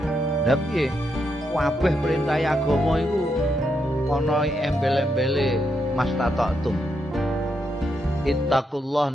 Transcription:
Already playing: nylon-string guitar G3 A#3 D4
0.03 upright bass D#2, nylon-string guitar D#3, string section D4 G5 D6, tine electric piano A#4 D5
0.07 vibraphone D5, tine electric piano G5
0.29 vibraphone D5
0.47 nylon-string guitar G3 A#3 D4
0.91 upright bass A#1, nylon-string guitar A#2
1.14 upright bass A#1, nylon-string guitar G3 A#3 D4
1.41 vibraphone D#5
1.59 upright bass D#2, vibraphone D#5
1.78 upright bass D2, nylon-string guitar D3 C4 F4, tine electric piano F4 C5, string section C5 F5 D6
1.82 nylon-string guitar G#4, tine electric piano D5 G#5
2.02 nylon-string guitar C4 F4 G#4
2.50 vibraphone E5
2.69 upright bass G1, nylon-string guitar G3 B3 F4 G#4, string section G#4 F5 B5, tine electric piano B4 F5 G#5
2.74 vibraphone F5
2.92 upright bass D2, vibraphone G#4
3.18 vibraphone B4
3.36 upright bass B1, nylon-string guitar D#3 A#3 D4, vibraphone D5
3.58 upright bass C2, nylon-string guitar C3, string section A#3 D5, tine electric piano C5 D5, vibraphone D#5
3.62 tine electric piano A#5
3.83 vibraphone G4
4.07 vibraphone A#4
4.25 upright bass G2, nylon-string guitar D#3 A#3 D4, vibraphone D5
4.47 upright bass G2, nylon-string guitar G2
4.52 vibraphone D#5
4.69 upright bass G2, vibraphone F5
4.92 nylon-string guitar D#3 A#3 D4
4.97 vibraphone D5
5.16 vibraphone C5
5.33 upright bass G#1, nylon-string guitar G#2 F#3 C4, string section C4 F#4 D5, tine electric piano F#4 C5 D5
5.38 nylon-string guitar D4, tine electric piano G#5
6.03 upright bass D#2, nylon-string guitar F#3 C4 D4
6.25 upright bass D#2, nylon-string guitar D#3
6.48 upright bass D#2
6.69 nylon-string guitar F#3 C4 D4
7.11 upright bass G1, nylon-string guitar G2 F3 A#3 D4, string section A#3 G4 F5, tine electric piano F4 A#4 D5
7.17 tine electric piano G5
7.81 upright bass D2, nylon-string guitar F3 A#3 D4
8.03 upright bass D2, nylon-string guitar D3
8.26 upright bass D2, vibraphone C5
8.47 nylon-string guitar F3 A#3 D4
8.52 vibraphone D5

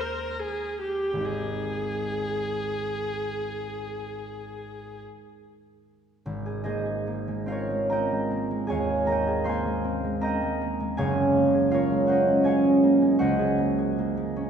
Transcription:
Already playing: harp D#2 G#3 C#4 F4
0.01 viola A#4
0.40 viola G#4
0.81 viola G4
1.13 harp G#1 G#3
1.17 harp C4 D#4
1.22 harp G4, viola G#4
6.26 harp G#1
6.46 harp G#4
6.64 harp A#3 G#4 C5 D#5
6.86 harp G#4
7.07 harp A#3
7.28 harp G#3
7.46 harp C4 F4 A#4 F5
7.52 harp C#5
7.70 harp G#3
7.90 harp C4 A#4 D#5 G5 A#5
8.12 harp G#3
8.31 harp A#3
8.51 harp G#3
8.67 harp D#2 G#4 C#5 G#5
8.72 harp F5
8.89 harp G#4
9.04 harp A#3 A#4 A#5
9.09 harp D#5 G5
9.27 harp G#4
9.44 harp A#3 C5 F5 C6
9.49 harp G#5
9.65 harp G#3
9.84 harp C4
10.04 harp G#3
10.21 harp C4 A#4 D#5 G5 A#5
10.42 harp G#3
10.62 harp A#3
10.80 harp G#3
10.97 harp F#1 G#4 C#5 F5 G#5
11.18 harp G#4
11.36 harp A#3
11.55 harp G#4
11.71 harp A#3 F4 A#4 C#5 F5
11.91 harp G#3
12.07 harp C#4 F#4 C5 F#5
12.11 harp D#5
12.28 harp G#3
12.44 harp C#4 G#4 C#5 F5 G#5
12.64 harp G#3
12.83 harp A#3
13.02 harp G#3
13.19 harp C#2 F#4 C5 D#5 F#5
13.39 harp G#4
13.58 harp A#3
13.78 harp G#4
13.98 harp A#3
14.17 harp G#3
14.36 harp C#4

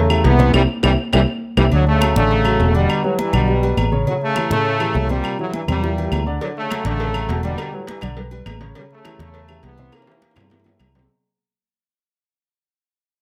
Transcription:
Already playing: fingered electric bass E2, trombone section C#3 A3
0.10 upright piano E3 E4 G4, high conga, low agogo, claves
0.24 fingered electric bass C2, upright piano E3 E4 G4, trombone section E3 B3, cowbell, high conga, low timbale
0.38 upright piano C3 C4 C5, high conga, low agogo
0.54 fingered electric bass C2, trombone section C3 E3 G3, upright piano C4 E4 G4, cowbell, high conga, high timbale, claves
0.83 fingered electric bass C2, trombone section C3 E3 G3, upright piano C4 E4 G4, cowbell, high conga, high timbale, claves
1.13 fingered electric bass C2, trombone section C3 E3 G3, upright piano C4 E4 G4, cowbell, high conga, high timbale, claves
1.57 fingered electric bass C2, trombone section C3 E3 G3, upright piano C4 E4 G4, cowbell, high conga, high timbale, claves
1.72 fingered electric bass D2, trombone section A2 F#3, upright piano D3 D4 D5, high conga, low agogo
1.87 trombone section C#3 A3, high conga
2.01 upright piano F#3 F#4 A4, high conga, low timbale, low agogo, claves
2.16 fingered electric bass A1, trombone section C#3 A3, upright piano D3 D4 D5, high conga
2.31 high conga, low agogo
2.45 upright piano F#3 F#4 A4, high conga, low agogo, claves
2.60 fingered electric bass E1, upright piano F#3 F#4, high conga, low timbale
2.74 trombone section B2 G3, upright piano D3 D4 D5, high conga, low agogo
2.89 high conga, low agogo, claves
3.04 trombone section A2 F#3, upright piano G3 G4 B4, high conga
3.19 trombone section G2 E3, high conga, low timbale, low agogo
3.33 fingered electric bass B1, trombone section B2 G3, upright piano D3 D4 D5, high conga, low conga, low agogo, claves
3.48 upright piano G3 G4 B4, high conga
3.63 upright piano G3 G4 B4, high conga, low agogo
3.77 fingered electric bass A1, high conga, low timbale, low agogo, claves
3.92 upright piano C#3 C#4 C#5, high conga
4.06 trombone section A2 F#3, upright piano C#3 C#4 C#5, high conga, low agogo
4.21 trombone section C#3 A3, high conga
4.36 upright piano E3 E4 G4, high conga, low timbale, low agogo, claves
4.50 fingered electric bass A2, upright piano C#3 C#4 C#5, trombone section C#3 A3, high conga
4.65 high conga, low agogo
4.80 upright piano E3 E4 G4, high conga, low agogo, claves
4.94 fingered electric bass C2, upright piano E3 E4 G4, high conga, low timbale
5.09 trombone section A#2 G3, upright piano C3 C4 C5, high conga, low agogo
5.24 high conga, low agogo, claves
5.39 trombone section A2 F#3, upright piano E3 E4 G4, high conga
5.54 trombone section G2 E3, high conga, low timbale, low agogo
5.68 fingered electric bass E2, trombone section A#2 G3, upright piano C3 C4 C5, high conga, low conga, low agogo, claves
5.83 upright piano E3 E4 G4, high conga, low conga
5.98 upright piano E3 E4 G4, high conga, low agogo
6.12 fingered electric bass D2, high conga, low timbale, low agogo, claves
6.26 upright piano D3 D4 D5, high conga
6.40 trombone section A2 F#3, upright piano D3 D4 D5, cowbell, high conga, low agogo
6.57 trombone section C#3 A3, high conga
6.70 upright piano F#3 F#4 A4, cowbell, high conga, low timbale, low agogo, claves
6.85 fingered electric bass A1, trombone section C#3 A3, upright piano D3 D4 D5, cowbell, high conga
7.00 cowbell, high conga, low agogo
7.14 upright piano F#3 F#4 A4, high conga, low agogo, claves
7.29 fingered electric bass E1, upright piano F#3 F#4 A4, cowbell, high conga, low timbale
7.43 trombone section B2 G3, upright piano D3 D4 D5, high conga, low agogo
7.58 cowbell, high conga, low agogo, claves
7.72 trombone section A2 F#3, upright piano G3 G4 B4, high conga
7.87 trombone section G2 E3, cowbell, high conga, low timbale, low agogo
8.01 fingered electric bass B1, upright piano D3 D4 D5, cowbell, high conga, low conga, low agogo, claves
8.17 upright piano G3 G4 B4, cowbell, high conga
8.31 upright piano G3 G4 B4, high conga, low agogo
8.46 fingered electric bass A1, cowbell, high conga, low timbale, low agogo, claves
8.61 upright piano C#3 C#4 C#5, cowbell
8.75 upright piano C#3 C#4 C#5, trombone section C#3 G3, cowbell, high conga, low agogo
8.91 trombone section C#3 A3, high conga
9.05 upright piano E3 E4 G4, cowbell, high conga, low timbale, low agogo, claves
9.19 fingered electric bass E2, upright piano C#3 C#4 C#5, trombone section C#3 A3, cowbell, high conga
9.34 cowbell, high conga, low agogo
9.48 upright piano E3 E4 G4, high conga, low agogo, claves
9.63 fingered electric bass C2, upright piano E3 E4 G4, trombone section E3 B3, cowbell, high conga, low timbale
9.78 upright piano C3 C4 C5, high conga, low agogo
9.92 trombone section E3 A#3, cowbell, high bongo, high conga, high timbale, low agogo, claves
10.02 high timbale
10.07 upright piano E3 E4 G4, high bongo, high conga
10.12 high timbale
10.22 cowbell, high conga, low agogo
10.31 high timbale
10.36 fingered electric bass G2, upright piano C3 C4 C5, cowbell, low bongo, high conga, low conga, low agogo, claves
10.40 low timbale
10.50 upright piano E3 E4 G4, cowbell, low bongo, high conga, low timbale
10.60 low timbale
10.64 upright piano E3 E4 G4, low bongo, high conga, low agogo
10.69 low timbale
10.79 fingered electric bass C2, cowbell, low bongo, low conga, low timbale, low agogo, claves
10.95 upright piano C3 C4 C5, cowbell, low bongo, low conga, low timbale

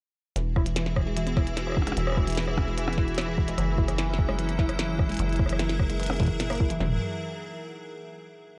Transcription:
0.36 acid bass E1, synth texture E3 E5, synth pluck E3, ambient pad E3 E4 F#4 G#4, closed hi-hat
0.56 synth pluck E4, kick, cross-stick
0.66 synth pluck E3, closed hi-hat
0.76 synth pluck E3, snare, closed hi-hat
0.86 synth pluck E3, snare
0.96 kick, cross-stick
1.06 synth pluck G#3
1.16 synth pluck E3, closed hi-hat
1.27 synth pluck B3, closed hi-hat
1.37 synth pluck E4, kick, cross-stick, snare
1.47 closed hi-hat
1.57 synth pluck E3, snare, closed hi-hat
1.67 synth pluck E3, cross-stick
1.70 cross-stick
1.72 cross-stick
1.74 synth pluck E3, kick, cross-stick, percussion blips
1.82 percussion blips
1.87 synth pluck G#3, closed hi-hat, percussion blips
1.92 percussion blips
1.97 acid bass E1, synth pluck E3, closed hi-hat
2.07 cross-stick
2.10 cross-stick
2.12 cross-stick
2.15 synth pluck E4, kick, cross-stick
2.17 cross-stick
2.20 cross-stick
2.22 cross-stick
2.25 synth pluck E3, cross-stick, closed hi-hat
2.30 closed hi-hat
2.32 closed hi-hat
2.35 synth pluck E3, snare, closed hi-hat
2.37 closed hi-hat
2.40 closed hi-hat
2.45 synth pluck E3, cross-stick, closed hi-hat
2.57 kick, percussion blips
2.67 synth pluck G#3
2.77 synth pluck E3, closed hi-hat
2.87 synth pluck B3, percussion blips
2.93 closed hi-hat
2.98 synth pluck E4, kick, snare
3.08 closed hi-hat
3.15 synth pluck E3, cross-stick, snare, closed hi-hat
3.18 closed hi-hat
3.21 closed hi-hat
3.28 synth pluck E3
3.38 synth pluck E3, kick
3.48 synth pluck G#3, closed hi-hat
3.58 acid bass F#1, synth pluck E3, ambient pad F#3 C#4 E4, cross-stick, closed hi-hat
3.78 synth pluck E4, kick
3.88 synth pluck E3, cross-stick, closed hi-hat
3.98 synth pluck E3, snare, closed hi-hat
4.08 synth pluck E3
4.14 snare
4.19 kick
4.28 synth pluck G#3, cross-stick
4.39 synth pluck E3, closed hi-hat
4.49 synth pluck B3, closed hi-hat
4.59 synth pluck E4, kick, snare
4.69 cross-stick, closed hi-hat
4.79 synth pluck E3, snare, closed hi-hat
4.89 synth pluck E3
4.99 synth pluck E3, kick, cross-stick
5.09 synth pluck G#3, closed hi-hat
5.12 closed hi-hat
5.14 closed hi-hat
5.17 synth pluck E3, ambient pad G#4 E5, closed hi-hat
5.19 acid bass F#1, ambient pad A#4, closed hi-hat
5.29 closed hi-hat
5.33 closed hi-hat
5.36 synth pluck E4, kick, cross-stick, closed hi-hat
5.46 synth pluck E3, cross-stick, closed hi-hat
5.53 cross-stick
5.59 synth pluck E3, snare, closed hi-hat
5.69 synth pluck E3, snare, closed hi-hat
5.80 kick, cross-stick
5.90 synth pluck G#3, closed hi-hat
6.00 synth pluck E3, closed hi-hat
6.03 closed hi-hat
6.06 synth pluck A#3, cross-stick, closed hi-hat
6.10 closed hi-hat, percussion blips
6.13 closed hi-hat
6.16 snare, closed hi-hat
6.20 synth pluck E3, kick, closed hi-hat
6.22 kick, closed hi-hat
6.25 kick, closed hi-hat
6.27 kick
6.40 synth pluck A#2, snare, closed hi-hat
6.50 synth pluck A#3, cross-stick, closed hi-hat
6.52 closed hi-hat
6.55 closed hi-hat
6.57 synth pluck E4, kick, closed hi-hat
6.70 synth pluck E3, closed hi-hat
6.80 acid bass E1, synth pluck E3, snare, floor tom

